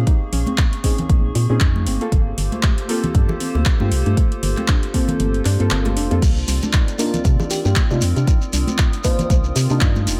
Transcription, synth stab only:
0.83 1.32 C4 medium
0.83 1.32 C#4 medium
0.83 1.33 D#4 medium
0.83 1.33 G#4 medium
1.49 1.85 C4 medium
1.49 1.85 C#4 medium
1.49 1.85 D#4 medium
1.49 1.85 G#4 loud
2.01 2.10 A#3 medium
2.01 2.10 C4 medium
2.01 2.10 F4 medium
2.01 2.10 A4 loud
2.88 3.77 A#3 loud
2.88 3.77 C4 medium
2.88 3.77 F4 medium
2.88 3.78 A4 loud
3.80 3.89 A#3 medium
3.80 3.89 C4 medium
3.80 3.90 F4 medium
3.80 3.90 G4 medium
4.94 5.43 A#3 medium
4.94 5.43 C4 medium
4.94 5.43 F4 medium
4.94 5.43 A4 medium
5.59 6.08 A#3 medium
5.59 6.08 C4 medium
5.59 6.08 F4 medium
5.59 6.08 A4 loud
6.11 6.20 A#3 medium
6.11 6.20 C4 medium
6.11 6.20 F4 medium
6.11 6.20 A4 loud
6.98 7.87 A#3 loud
6.98 7.87 D4 medium
6.98 7.87 D#4 medium
6.98 7.88 F4 loud
7.90 7.99 A#3 medium
7.90 8.00 D4 medium
7.90 8.00 D#4 medium
7.90 8.00 F4 loud
9.04 9.53 A#3 medium
9.04 9.53 D4 medium
9.04 9.53 D#4 medium
9.04 9.53 F4 medium
9.70 10.05 A#3 medium
9.70 10.06 D4 medium
9.70 10.06 D#4 medium
9.70 10.06 F4 loud

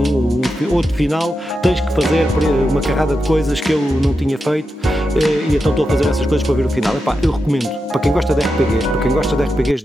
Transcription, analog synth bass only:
0.00 0.35 C#2 loud
0.45 0.55 G#1 medium
0.71 1.05 G#1 medium
1.64 1.99 C2 loud
2.05 2.47 D#2 loud
2.45 2.80 F#1 medium
2.85 3.55 G#1 loud
3.65 3.75 D#2 soft
3.90 4.25 D#2 medium
4.85 5.20 G#1 medium
5.25 5.35 F#1 soft
5.50 5.63 F#1 medium
5.90 6.03 C2 medium
6.04 6.75 C#2 loud
6.84 6.94 G#1 medium
7.10 7.45 G#1 medium
8.04 8.39 C2 medium
8.44 8.80 D#2 loud
8.85 9.20 F#1 medium
9.24 9.71 G#1 loud

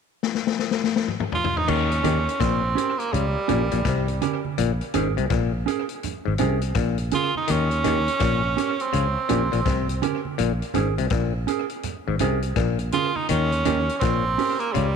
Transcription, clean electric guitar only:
2.04 2.21 C#4 medium
2.04 2.21 G4 medium
2.04 2.22 A#4 medium
2.75 2.93 C#4 medium
2.75 2.94 G4 medium
2.75 2.94 A#4 medium
3.48 3.66 C#4 medium
3.48 3.66 G4 medium
3.48 3.67 A#4 medium
4.22 4.39 C#4 medium
4.22 4.39 G4 medium
4.22 4.40 A#4 medium
4.94 5.11 C#4 medium
4.94 5.12 G#4 loud
4.94 5.12 A#4 loud
5.66 5.83 C#4 medium
5.66 5.84 G#4 medium
5.66 5.84 A#4 medium
6.40 6.56 C#4 medium
6.40 6.57 G#4 medium
6.40 6.57 A#4 medium
6.62 muted clean electric guitar stroke soft
7.12 7.29 C#4 medium
7.12 7.29 G#4 medium
7.12 7.30 A#4 medium
7.84 8.01 C#4 medium
7.84 8.02 G4 loud
7.84 8.02 A#4 medium
8.57 8.74 C#4 medium
8.57 8.74 G4 medium
8.57 8.75 A#4 medium
9.29 9.47 C#4 medium
9.29 9.47 G4 medium
9.29 9.47 A#4 medium
10.02 10.19 C#4 medium
10.02 10.20 G4 medium
10.02 10.20 A#4 loud
10.75 10.92 C#4 medium
10.75 10.92 G#4 medium
10.75 10.93 A#4 loud
11.47 11.64 C#4 medium
11.47 11.65 G#4 medium
11.47 11.65 A#4 medium
12.20 12.37 C#4 medium
12.20 12.38 G#4 loud
12.20 12.38 A#4 medium
12.43 muted clean electric guitar stroke soft
12.93 13.10 C#4 medium
12.93 13.10 G#4 medium
12.93 13.11 A#4 loud
13.66 13.82 C#4 medium
13.66 13.83 G4 loud
13.66 13.83 A#4 loud
14.38 14.55 C#4 medium
14.38 14.56 G4 medium
14.38 14.56 A#4 loud

